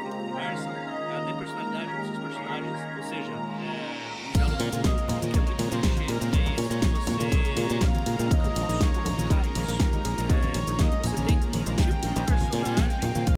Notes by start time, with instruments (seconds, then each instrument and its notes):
Already playing: analog synth pad A#3 C4 G4, string section A#5
0.12 analog synth pad C#3 G#3 A#3 C4 F4, muted clean electric guitar stroke
0.31 trumpet section G5
0.36 analog synth pad D#3 G#3 A#3 C#4 F4, clean electric guitar C#4 D#4 G#4, trumpet section F5
0.74 analog synth pad D#3 G#3 A#3 C#4 F4, clean electric guitar C#4 D#4 G#4
0.88 trumpet section D#5
1.11 analog synth pad D#3 G#3 A#3 C#4 F4
1.37 trumpet section A#4
1.48 analog synth pad D#3 G#3 A#3 C#4 F4, muted clean electric guitar stroke
1.61 muted clean electric guitar stroke
1.74 muted clean electric guitar stroke
1.86 analog synth pad D#3 G#3 A#3 C#4 G4, clean electric guitar C#4 D#4 G#4
2.11 analog synth pad D#3 G#3 A#3 C#4 F4, muted clean electric guitar stroke
2.35 analog synth pad D#3 G#3 A#3 C#4 F4, clean electric guitar C#4 D#4 G#4
2.73 analog synth pad D#3 G#3 A#3 C#4 F4, clean electric guitar C#4 D#4 G#4
3.10 analog synth pad D#3 G#3 A#3 C#4 F4
3.35 reverse cymbal
3.48 analog synth pad D#3 G#3 A#3 C#4 F4, muted clean electric guitar stroke
3.60 muted clean electric guitar stroke
3.73 muted clean electric guitar stroke
4.34 fingered electric bass A#1, analog synth pad C#3 G#3 A#3 C4 F4, synth arpeggio sound G#3, trumpet section F5, string section A#5, kick, closed hi-hat, crash, ride, high bongo, cabasa, shaker
4.47 synth arpeggio sound A#3, closed hi-hat, high conga, low conga, cabasa, shaker
4.59 fingered electric bass A#2, synth arpeggio sound C#4, open hi-hat, ride, shaker
4.72 fingered electric bass A#2, analog synth pad C#3 G#3 A#3 C4 F4, synth arpeggio sound F4, closed hi-hat, cabasa, shaker
4.84 fingered electric bass A#1, synth arpeggio sound G#4, trumpet section D#5, kick, snare, closed hi-hat, ride, high bongo, high conga, cabasa, shaker
4.97 synth arpeggio sound G#3, closed hi-hat, cabasa, shaker
5.08 fingered electric bass A#2, analog synth pad C#3 G#3 A#3 C4 F4, synth arpeggio sound A#3, open hi-hat, ride, low conga, shaker
5.22 fingered electric bass A#2, synth arpeggio sound C#4, closed hi-hat, high bongo, high conga, cabasa, shaker
5.34 fingered electric bass A#1, synth arpeggio sound F4, trumpet section C#5, kick, closed hi-hat, ride, cabasa, shaker
5.46 analog synth pad C#3 G#3 A#3 C4 F4, synth arpeggio sound G#4, closed hi-hat, cabasa, shaker
5.58 fingered electric bass A#2, synth arpeggio sound G#3, open hi-hat, ride, high conga, shaker
5.71 fingered electric bass A#2, synth arpeggio sound A#3, trumpet section C5, closed hi-hat, high bongo, cabasa, shaker
5.83 fingered electric bass A#1, analog synth pad C#3 G#3 A#3 C4 G4, synth arpeggio sound C#4, kick, snare, closed hi-hat, ride, cabasa, shaker
5.96 synth arpeggio sound F4, closed hi-hat, high conga, cabasa, shaker
6.08 fingered electric bass A#2, analog synth pad C#3 G#3 A#3 C4 F4, synth arpeggio sound G#4, trumpet section A#4, open hi-hat, ride, high bongo, shaker
6.21 fingered electric bass A#2, synth arpeggio sound G#3, closed hi-hat, cabasa
6.31 fingered electric bass A#1, analog synth pad C3 C#3 G#3 A#3 F4, synth arpeggio sound G#3, trumpet section C#5, kick, closed hi-hat, ride, cabasa, shaker
6.46 synth arpeggio sound A#3, closed hi-hat, high conga, low conga, cabasa, shaker
6.57 fingered electric bass A#2, synth arpeggio sound C#4, open hi-hat, ride, high bongo, shaker
6.69 fingered electric bass A#2, analog synth pad C3 C#3 G#3 A#3 F4, synth arpeggio sound F4, closed hi-hat, cabasa, shaker
6.81 fingered electric bass A#1, synth arpeggio sound G#4, kick, snare, closed hi-hat, ride, high conga, cabasa, shaker
6.93 synth arpeggio sound G#3, closed hi-hat, high bongo, cabasa, shaker
7.06 fingered electric bass A#2, analog synth pad C3 C#3 G#3 A#3 F4, synth arpeggio sound A#3, open hi-hat, ride, low conga, shaker
7.19 fingered electric bass A#2, synth arpeggio sound C#4, closed hi-hat, high conga, cabasa, shaker
7.31 fingered electric bass A#1, synth arpeggio sound F4, kick, closed hi-hat, ride, cabasa, shaker
7.44 analog synth pad C3 C#3 G#3 A#3 F4, synth arpeggio sound G#4, closed hi-hat, high bongo, cabasa, shaker
7.56 fingered electric bass A#2, synth arpeggio sound G#3, open hi-hat, ride, high conga, shaker
7.69 fingered electric bass A#2, synth arpeggio sound A#3, closed hi-hat, cabasa, shaker
7.81 fingered electric bass A#1, analog synth pad C#3 G#3 A#3 C4 G4, synth arpeggio sound C#4, trumpet section F5, kick, snare, closed hi-hat, ride, high bongo, cabasa, shaker
7.94 synth arpeggio sound F4, closed hi-hat, high conga, cabasa, shaker
8.06 fingered electric bass A#2, analog synth pad C#3 G#3 A#3 C4 F4, synth arpeggio sound G#4, open hi-hat, ride, shaker
8.19 fingered electric bass A#2, synth arpeggio sound G#3, closed hi-hat, cabasa
8.31 fingered electric bass D#2, analog synth pad D#3 G#3 A#3 C#4 F4, synth arpeggio sound G#3, trumpet section D#5, kick, closed hi-hat, ride, high bongo, cabasa, shaker
8.43 synth arpeggio sound A#3, closed hi-hat, high conga, low conga, cabasa, shaker
8.55 fingered electric bass A#1, synth arpeggio sound C#4, open hi-hat, ride, shaker
8.69 fingered electric bass A#1, analog synth pad D#3 G#3 A#3 C#4 F4, synth arpeggio sound D#4, closed hi-hat, high bongo, cabasa, shaker
8.80 fingered electric bass D#2, synth arpeggio sound G#4, trumpet section C#5, kick, snare, closed hi-hat, ride, high conga, cabasa, shaker
8.94 synth arpeggio sound G#3, closed hi-hat, cabasa, shaker
9.05 fingered electric bass A#1, analog synth pad D#3 G#3 A#3 C#4 F4, synth arpeggio sound A#3, open hi-hat, ride, low conga, shaker
9.18 fingered electric bass A#1, synth arpeggio sound C#4, closed hi-hat, high bongo, high conga, cabasa, shaker
9.30 fingered electric bass D#2, synth arpeggio sound D#4, trumpet section A#4, kick, closed hi-hat, ride, cabasa, shaker
9.43 analog synth pad D#3 G#3 A#3 C#4 F4, synth arpeggio sound G#4, closed hi-hat, cabasa, shaker
9.55 fingered electric bass A#1, synth arpeggio sound G#3, open hi-hat, ride, high bongo, high conga, shaker
9.68 fingered electric bass A#1, synth arpeggio sound A#3, closed hi-hat, cabasa, shaker
9.80 fingered electric bass D#2, analog synth pad D#3 G#3 A#3 C#4 G4, synth arpeggio sound C#4, trumpet section A#4, kick, snare, closed hi-hat, ride, cabasa, shaker
9.92 synth arpeggio sound D#4, closed hi-hat, high conga, cabasa, shaker
10.04 fingered electric bass A#1, analog synth pad D#3 G#3 A#3 C#4 F4, synth arpeggio sound G#4, open hi-hat, ride, high bongo, shaker
10.18 fingered electric bass A#1, synth arpeggio sound G#3, closed hi-hat, cabasa, shaker
10.29 fingered electric bass D#2, analog synth pad D#3 G#3 A#3 C#4 F4, synth arpeggio sound G#3, trumpet section C#5, kick, closed hi-hat, ride, cabasa, shaker
10.43 synth arpeggio sound A#3, closed hi-hat, high bongo, high conga, low conga, cabasa, shaker
10.54 fingered electric bass A#1, synth arpeggio sound C#4, open hi-hat, ride, shaker
10.67 fingered electric bass A#1, analog synth pad D#3 G#3 A#3 C#4 F4, synth arpeggio sound D#4, closed hi-hat, cabasa, shaker
10.79 fingered electric bass D#2, synth arpeggio sound G#4, trumpet section D#5, kick, snare, closed hi-hat, ride, high conga, cabasa, shaker
10.92 synth arpeggio sound G#3, closed hi-hat, high bongo, cabasa, shaker
11.03 fingered electric bass A#1, analog synth pad D#3 G#3 A#3 C#4 F4, synth arpeggio sound A#3, trumpet section G#5, open hi-hat, ride, low conga, shaker
11.17 fingered electric bass A#1, synth arpeggio sound C#4, closed hi-hat, high conga, cabasa, shaker
11.29 fingered electric bass D#2, synth arpeggio sound D#4, kick, closed hi-hat, ride, high bongo, cabasa, shaker
11.41 analog synth pad D#3 G#3 A#3 C#4 F4, synth arpeggio sound G#4, closed hi-hat, cabasa, shaker
11.53 fingered electric bass A#1, synth arpeggio sound C#4, open hi-hat, ride, high conga, shaker
11.66 fingered electric bass A#1, synth arpeggio sound G#3, closed hi-hat, cabasa
11.78 fingered electric bass D#2, analog synth pad D#3 G#3 A#3 C#4 G4, synth arpeggio sound C#4, trumpet section G5, kick, snare, closed hi-hat, ride, high bongo, cabasa, shaker
11.91 synth arpeggio sound A#3, closed hi-hat, high conga, cabasa, shaker
12.03 fingered electric bass A#1, analog synth pad D#3 G#3 A#3 C#4 F4, synth arpeggio sound A#3, open hi-hat, ride, shaker
12.16 fingered electric bass A#1, synth arpeggio sound D#4, closed hi-hat, high bongo, cabasa, shaker
12.27 fingered electric bass A#1, analog synth pad C#3 G#3 A#3 C4 F4, synth arpeggio sound G#3, string section F5, trumpet section G#5, kick, closed hi-hat, ride, high bongo, cabasa, shaker
12.40 synth arpeggio sound A#3, closed hi-hat, high conga, low conga, cabasa, shaker
12.52 fingered electric bass A#2, synth arpeggio sound C#4, open hi-hat, ride, shaker
12.65 fingered electric bass A#2, analog synth pad C#3 G#3 A#3 C4 F4, synth arpeggio sound F4, closed hi-hat, cabasa, shaker
12.77 fingered electric bass A#1, synth arpeggio sound G#4, trumpet section G5, kick, snare, closed hi-hat, ride, high bongo, high conga, cabasa, shaker
12.90 synth arpeggio sound G#3, closed hi-hat, cabasa, shaker
13.02 fingered electric bass A#2, analog synth pad C#3 G#3 A#3 C4 F4, synth arpeggio sound A#3, open hi-hat, ride, low conga, shaker
13.15 fingered electric bass A#2, synth arpeggio sound C#4, closed hi-hat, high bongo, high conga, cabasa, shaker
13.27 fingered electric bass A#1, synth arpeggio sound F4, trumpet section F5, kick, closed hi-hat, ride, cabasa, shaker